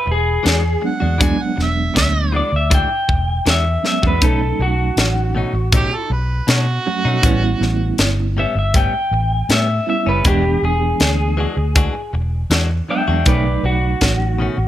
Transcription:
0.06 E1, muted clean electric guitar stroke
0.11 G#4
0.43 E2 E3 G#3 D4 F#4, snare, closed hi-hat
0.64 muted clean electric guitar stroke
0.81 F#3 G#3 B3 D4, muted clean electric guitar stroke
0.86 F#5
1.00 E2 G#3 D4 F#4
1.18 E3 F#3 G#3 B3 D4 F#4, kick, closed hi-hat
1.24 G#5
1.38 muted clean electric guitar stroke
1.42 F#5
1.56 E1, muted clean electric guitar stroke, snare
1.63 E5
1.94 D2 E5, muted clean electric guitar stroke, kick, snare, closed hi-hat
2.32 E3 G#3 D4 F#4 D5
2.52 D2, muted clean electric guitar stroke
2.56 E5
2.70 E3 G#3 D4 F#4, kick, closed hi-hat
2.74 G5
2.90 muted clean electric guitar stroke
3.08 E1, muted clean electric guitar stroke, kick
3.46 E2 E3 G#3 D4 F#4, snare, closed hi-hat
3.50 E5
3.66 muted clean electric guitar stroke
3.83 F#3 G#3 B3 C#4, muted clean electric guitar stroke, snare
3.88 E5
4.03 E2 G#3 D4 F#4, kick
4.07 B4
4.21 B1 B2 F#3 A3 C#4 D#4 A4, kick, closed hi-hat
4.41 muted clean electric guitar stroke
4.59 B1 F#4, muted clean electric guitar stroke
4.97 A1, muted clean electric guitar stroke, snare, closed hi-hat
5.35 B2 A3 C#4 D#4
5.53 A1, muted clean electric guitar stroke
5.72 B2 A3 C#4 D#4 G4, kick, closed hi-hat
5.92 A4, muted clean electric guitar stroke
6.10 B1 B4, muted clean electric guitar stroke
6.47 B2 A3 C#4 D#4 F#4, snare, closed hi-hat
6.86 F#3 A3 C#4 F#4, muted clean electric guitar stroke
7.05 B2 A3 C#4 D#4
7.22 A1 A2 G3 B3 C#4 E4, kick, closed hi-hat
7.44 muted clean electric guitar stroke
7.61 A1, muted clean electric guitar stroke, snare
7.98 G1, muted clean electric guitar stroke, snare, closed hi-hat
8.37 A2 G3 B3 C#4 E5
8.55 G1 E5, muted clean electric guitar stroke
8.74 A2 G3 B3 C#4 G5, kick, closed hi-hat
8.94 muted clean electric guitar stroke
9.11 A1, muted clean electric guitar stroke
9.49 A2 G3 B3 C#4 E5, snare, closed hi-hat
9.69 muted clean electric guitar stroke
9.87 G3 B3 C#4 E4 E5, muted clean electric guitar stroke
10.06 F#1 G3 B3 C#4 B4
10.25 E1 E3 G#3 B3 D4 F#4 G4, kick, closed hi-hat
10.45 muted clean electric guitar stroke
10.62 E1 G#4, muted clean electric guitar stroke
11.00 D2, muted clean electric guitar stroke, snare, closed hi-hat
11.37 E3 G#3 D4 F#4
11.57 D2, muted clean electric guitar stroke
11.76 E3 G#3 D4 F#4, kick, closed hi-hat
11.95 muted clean electric guitar stroke
12.13 E1, muted clean electric guitar stroke
12.50 E2 E3 G#3 D4 F#4, snare, closed hi-hat
12.70 muted clean electric guitar stroke
12.89 F#3 G#3 B3 D4 E5 G5, muted clean electric guitar stroke
13.08 E2 G#3 D4 F#4
13.26 B1 B2 C#3 D#3 F#3 A3 C#4 D#4 B4 D5, kick, closed hi-hat
13.45 muted clean electric guitar stroke
13.63 B1 F#4, muted clean electric guitar stroke
14.01 A1, muted clean electric guitar stroke, kick, snare, closed hi-hat
14.39 B2 D#3 A3 C#4
14.58 A1, muted clean electric guitar stroke

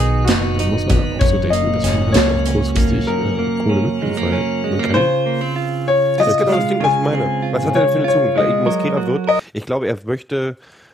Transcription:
Already playing: B1 B2 D#3 F#3 B3 D#4 F#4 G#4
0.25 F#1 B3 F#4, closed hi-hat
0.29 snare
0.59 D#4, closed hi-hat
0.90 B3, kick, closed hi-hat
1.19 F#1 F#2 C#3 A#3 C#5, kick, closed hi-hat
1.50 A#3 D#5, closed hi-hat
1.84 F#1 C#4, snare, closed hi-hat
2.12 C#2 A#3 C#5, snare, closed hi-hat
2.46 C#4, closed hi-hat
2.76 A#3, kick, closed hi-hat
3.07 F#2 A#4
3.39 A#3
3.69 C#4
4.02 G#3
4.17 A#3
4.32 C#4
4.64 G#3
4.79 A#3
4.94 C#3 F4 C5
5.26 A#3
5.41 C4
5.56 F4
5.88 C#5
6.18 F4 D#5
6.49 G#3 F5
6.80 C#3 F4 G#5
7.13 C4
7.42 F4
7.75 C#5
8.04 F4 C#5
8.36 G#3 D#5
8.66 F#3 A#4
8.97 F#4
9.27 A#4 D#5

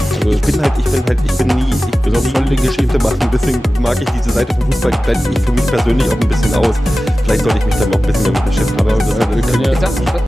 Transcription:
0.00 F#1 C#5, open hi-hat, mid tom
0.11 F#4, closed hi-hat
0.21 F#4, kick, closed hi-hat
0.32 F#4, closed hi-hat
0.43 C#2 G#4, open hi-hat
0.54 F#4, closed hi-hat
0.64 C#5, kick, clap, closed hi-hat
0.75 F#4, closed hi-hat
0.86 F#1 F#4, open hi-hat
0.97 F#4, closed hi-hat
1.07 G#4, kick, closed hi-hat
1.18 F#4, closed hi-hat, mid tom
1.29 F#1 C#5, open hi-hat
1.39 F#1 F#4, closed hi-hat
1.50 F#4, kick, clap, closed hi-hat
1.61 F#4, closed hi-hat
1.72 F#1 G#4, open hi-hat, mid tom
1.82 F#4, closed hi-hat
1.93 C#5, kick, closed hi-hat
2.04 F#4, closed hi-hat
2.14 C#2 F#4, open hi-hat, mid tom
2.25 F#4, closed hi-hat
2.36 G#4, kick, clap, closed hi-hat
2.47 F#4, closed hi-hat, mid tom
2.57 F#1 C#5, open hi-hat
2.68 F#4, closed hi-hat
2.79 F#4, kick, closed hi-hat
2.89 F#4, clap, closed hi-hat, mid tom
3.00 F#1 G#4, open hi-hat
3.11 F#1 F#4, closed hi-hat
3.22 C#5, kick, clap, closed hi-hat
3.32 F#4, closed hi-hat
3.43 F#1 F#4, open hi-hat, mid tom
3.54 F#4, closed hi-hat
3.64 G#4, kick, closed hi-hat
3.75 F#4, closed hi-hat
3.86 F#2 C#5, open hi-hat
3.97 F#4, closed hi-hat
4.07 F#4, kick, clap, closed hi-hat
4.18 F#4, closed hi-hat
4.29 C#2 G#4, open hi-hat
4.39 F#4, closed hi-hat
4.50 D3 A3 B3 F#5, kick, closed hi-hat
4.61 B4, closed hi-hat, mid tom
4.72 B1 B4, open hi-hat
4.82 B1 B4, closed hi-hat
4.93 C#5, kick, clap, closed hi-hat
5.04 B4, closed hi-hat
5.14 B1 F#5, open hi-hat, mid tom
5.25 B4, closed hi-hat
5.36 B4, kick, closed hi-hat
5.47 B4, closed hi-hat
5.57 F#1 C#5, open hi-hat, mid tom
5.68 B4, closed hi-hat
5.79 F#5, kick, clap, closed hi-hat
5.89 B4, closed hi-hat, mid tom
6.00 B1 B4, open hi-hat
6.11 B4, closed hi-hat
6.22 C#5, kick, closed hi-hat
6.32 B4, clap, closed hi-hat, mid tom
6.43 B1 F#5, open hi-hat
6.54 B1 B4, closed hi-hat
6.64 B4, kick, clap, closed hi-hat
6.75 B4, closed hi-hat
6.86 B1 C#5, open hi-hat, mid tom
6.97 B4, closed hi-hat
7.07 F#5, kick, closed hi-hat
7.18 B4, closed hi-hat
7.29 F#1 B4, open hi-hat
7.39 B4, closed hi-hat
7.50 C#5, kick, clap, closed hi-hat
7.61 B4, closed hi-hat
7.71 B1 F#5, open hi-hat
7.82 B4, closed hi-hat
7.93 G#3 B4, kick, closed hi-hat
8.04 B4, closed hi-hat, mid tom
8.14 B1 C#5, open hi-hat
8.25 B1 B4, closed hi-hat
8.36 F#5, kick, clap, closed hi-hat
8.46 B4, closed hi-hat
8.57 B1 B4, open hi-hat, mid tom
8.68 B4, closed hi-hat
8.79 C#5, kick, closed hi-hat
8.89 B4, closed hi-hat
9.00 F#1 F#5, open hi-hat, mid tom
9.11 B4, closed hi-hat
9.21 B4, kick, clap, closed hi-hat
9.32 B4, closed hi-hat, mid tom
9.43 B1 C#5, open hi-hat
9.54 B4, closed hi-hat
9.64 F#5, kick, closed hi-hat
9.75 B4, clap, closed hi-hat, mid tom
9.86 B1 B4, open hi-hat
9.97 B1 B4, closed hi-hat
10.07 C#5, kick, clap, closed hi-hat
10.18 B4, closed hi-hat

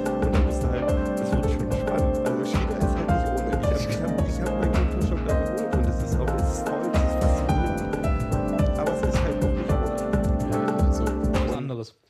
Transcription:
Already playing: A1 C3 G3 A3 C4 D4 G4 B4 C5
0.05 A3 C4 D4 G4 D5, cross-stick, shaker
0.22 A1, cross-stick, shaker
0.34 C2, kick, clap, shaker
0.50 shaker
0.61 A1, kick, shaker
0.82 D5
0.87 A3 C4 D4 G4 A4 C5, kick, shaker
0.97 C5
1.06 shaker
1.17 shaker
1.32 A1, cross-stick, shaker
1.43 A4, kick, shaker
1.59 mid tom, shaker
1.71 G1 C5, shaker
1.86 A3 C4 D4 G4 D5, cross-stick, shaker
1.98 kick, shaker
2.15 shaker
2.25 A3 C4 D4 G4 B4, cross-stick, shaker
2.43 shaker
2.54 A1 A5, kick, clap, shaker
2.71 shaker
2.80 A1 A3 C4 D4 G4 C5, kick, shaker
3.07 A#1 C#3 D#3 G#3 A#3 C#4 D#4 G#4 C5 F5, kick, shaker
3.26 shaker
3.37 shaker
3.52 G#1, cross-stick, shaker
3.63 D5, kick, shaker
3.80 mid tom, shaker
3.91 C2, shaker
4.06 A#3 C#4 D#4 G#4 D#5, shaker
4.18 A#1 C#5, kick, shaker
4.35 shaker
4.45 D#3 A#3 C#4 G#4 C5 C#5, cross-stick, shaker
4.63 A#1, cross-stick, shaker
4.73 C2 E5, kick, clap, shaker
4.91 shaker
5.01 A#1, kick, shaker
5.28 D#3 A#3 C4 D#4 F4 C5 D#5, kick, swell, shaker
5.46 shaker
5.57 shaker
5.73 C2, cross-stick, shaker
5.83 kick, shaker
6.00 mid tom, shaker
6.12 A#1, shaker
6.26 A#3 C4 D#4 F4 A4, cross-stick, shaker
6.38 kick, shaker
6.55 shaker
6.65 A#3 C4 D#4 F4 C5 D#5, cross-stick, shaker
6.84 shaker
6.94 C2 D#5 G5, kick, clap, shaker
7.11 shaker
7.20 C2 A#3 D4 D#4 F4 D5 A#5, kick, open hi-hat, shaker
7.38 shaker
7.48 A1 C3 G3 A3 C4 D4 G4 A#4 G5, kick, impact, shaker
7.58 B4
7.66 shaker
7.78 shaker
7.93 cross-stick, shaker
8.04 E5, kick, shaker
8.20 mid tom, shaker
8.30 G1 A3 C4 D4 G4 C5, shaker
8.48 shaker
8.53 E5
8.59 A1 D5, kick, shaker
8.75 shaker
8.86 C5, cross-stick, shaker
9.03 A1, cross-stick, shaker
9.14 G1, kick, clap, shaker
9.31 shaker
9.41 A1 C5, kick, shaker
9.68 A1 A3 B3 D4 G4 A4 D5, kick, shaker
9.75 C4
9.86 shaker
9.98 shaker
10.13 A1, cross-stick, shaker
10.24 kick, shaker
10.40 mid tom, shaker
10.51 A3 C4 D4 G4 A4, shaker
10.68 cross-stick, shaker
10.79 C2, kick, shaker
10.95 shaker
11.06 cross-stick, shaker
11.23 A1, shaker
11.34 C5, kick, clap, shaker
11.51 shaker

